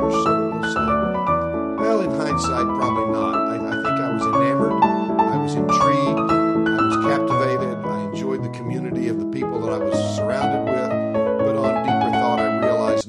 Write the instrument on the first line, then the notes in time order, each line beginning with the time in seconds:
grand piano
Already playing: C#5 C#6
0.01 E3 A3 A4
0.13 D6
0.26 E3 A3 A4 E5 E6
0.51 E3 A3 A4
0.63 F#6
0.76 D2 E6
0.88 D5 D6
1.02 F#3 B3 F#4
1.14 B5
1.27 E2 D5 D6
1.53 A3 C#4 E4
1.78 A3 C#4 E4 C#5 C#6
2.06 A3 C#4 E4
2.29 E2 D6
2.44 E6
2.56 G#3 B3 E4 D6
2.69 B5
2.82 A2 C#6
2.90 B5
2.96 C#5 C#6
3.08 A3 C#4 E4
3.21 D6
3.33 A3 C#4 E4 E5 E6
3.59 A3 C#4 E4
3.72 F#6
3.85 C#3 E5 E6
4.10 A3 C#4 E4
4.21 D6
4.33 C#3 C#5 C#6
4.59 G3 A3 E4
4.71 B5
4.82 G3 A3 E4 A4 A5
5.08 G3 A3 E4
5.19 A4 A5
5.33 D3
5.56 F#3 A3 D4
5.69 D6
5.80 C#3 C#5 C#6
6.06 E3 A3 E4
6.17 D#6
6.29 E3 A3 E4 E5 E6
6.54 E3 A3 E4
6.66 F#6
6.79 A2 E6
6.92 D#6
7.04 E3 A3 E4 C#5 C#6
7.30 B2 C#5 C#6
7.58 E3 G#3 E4
7.84 E3 G#3 E4 B4 B5
8.12 E3 G#3 E4
8.38 B2
8.66 D#3 F#3 F#4
8.91 E3 G#3 E4
9.18 E4
9.41 E3 G#4
9.54 A4
9.67 E4 B4
9.81 C#5
9.92 G#2 B3 D#4 D#5
10.04 E5
10.18 G#3 D#5
10.30 E5
10.41 A2 A3 C#4 F#5
10.54 D#5
10.67 A3 E5
10.90 A2 D#5
11.14 A3 C#5
11.26 B4
11.39 A2 C#5
11.64 A3 E5
11.76 G#5
11.88 A2 A3 C#4 F#5
12.01 G#5
12.13 A3 F#5
12.38 A2 E5
12.62 A3 D#5
12.88 A2 C#5